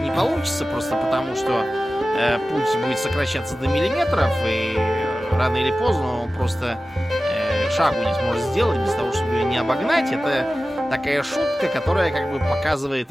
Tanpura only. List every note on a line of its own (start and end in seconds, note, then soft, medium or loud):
0.00 0.72 C2 medium
0.00 1.34 G2 medium
0.00 0.12 C3 medium
0.12 1.95 C3 medium
0.73 3.13 C2 medium
1.34 3.75 G2 medium
1.95 2.54 C3 medium
2.54 4.35 C3 medium
3.13 5.54 C2 medium
3.75 6.14 G2 medium
4.35 4.94 C3 medium
4.94 6.73 C3 medium
5.54 7.95 C2 medium
6.15 8.55 G2 medium
6.73 7.33 C3 medium
7.33 9.14 C3 medium
7.96 10.32 C2 medium
8.55 10.93 G2 medium
9.14 9.74 C3 medium
9.74 11.53 C3 medium
10.33 12.71 C2 medium
10.94 12.73 G2 medium
11.53 12.11 C3 medium
12.11 12.73 C3 medium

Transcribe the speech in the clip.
не получится, просто потому что э, путь будет сокращаться до миллиметров, и э, рано или поздно он просто э, шагу не сможет сделать без того, чтобы ее не обогнать. Это такая шутка, которая как бы показывает